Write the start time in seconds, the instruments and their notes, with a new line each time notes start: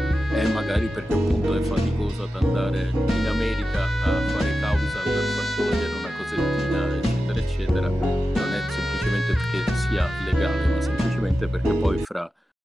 Already playing: upright bass C#2, upright piano E3 C#4 D#4 B4, muted trumpet F#4
0.11 muted trumpet G#4, kick, ride
0.29 upright piano E3 C#4 D#4 C#5, ride
0.44 upright bass G#1, snare, hi-hat pedal, ride
0.76 kick, ride
0.97 ride
1.09 upright bass F#1, upright piano E3 A#3 D#4 G#4, ride
1.30 kick, snare
1.42 upright piano E3 A#3 D#4 A#4, ride
1.63 snare, ride
1.76 upright bass E1, snare, hi-hat pedal, ride
2.09 upright bass A#1, ride
2.41 upright bass B1, upright piano D#3 B3 C#4 A#4, kick, ride
2.75 ride
2.94 upright piano D#3 B3 C#4 A#4, ride
3.08 upright bass F#1, muted trumpet A#4, snare, hi-hat pedal, ride
3.41 ride
3.61 muted trumpet F#4, ride
3.74 upright bass A#1, muted trumpet B4, ride
4.06 upright piano D#3 B3 C#4 C#5, kick, ride
4.26 snare, ride
4.39 upright bass C#2, muted trumpet C#5, snare, hi-hat pedal, ride
4.73 muted trumpet B4, kick, ride
4.92 muted upright bass stroke, ride
5.05 upright bass G#1, upright piano G#3 B3 F#4 B4, ride
5.39 ride
5.57 upright piano G#3 B3 F#4 G#4, ride
5.71 upright bass D#2, muted trumpet A#4, snare, hi-hat pedal, ride
6.05 muted trumpet G#4, ride
6.37 upright bass C#2, upright piano F3 C#4 D#4 B4, ride
6.58 snare
6.69 upright piano F3 C#4 D#4 B4, ride
6.90 ride
7.03 upright bass B1, snare, hi-hat pedal, ride
7.36 upright bass F1, ride
7.68 upright bass F#1, upright piano F#3 C#4 F4 A#4, kick, ride
8.01 upright piano F#3 C#4 G#4 F5, ride
8.22 ride
8.35 upright bass C#2, muted trumpet F#4, snare, hi-hat pedal, ride
8.68 muted trumpet A#4, ride
8.88 ride
9.01 upright bass A#1, muted trumpet C#5, ride
9.33 muted trumpet A#4, kick, ride
9.54 snare
9.66 upright bass B1, muted trumpet F#4, snare, hi-hat pedal, ride
10.00 upright bass C2, muted trumpet F4, kick, ride
10.32 upright bass C#2, upright piano E3 C#4 D#4 B4, muted trumpet E4, kick, ride
10.65 upright piano E3 C#4 D#4 B4, kick, ride
10.85 muted trumpet G#4, ride
10.98 upright bass B1, snare, hi-hat pedal, ride
11.31 kick, ride
11.64 upright bass F#1, upright piano E3 A#3 D#4 G#4, ride
11.84 kick, snare
11.97 ride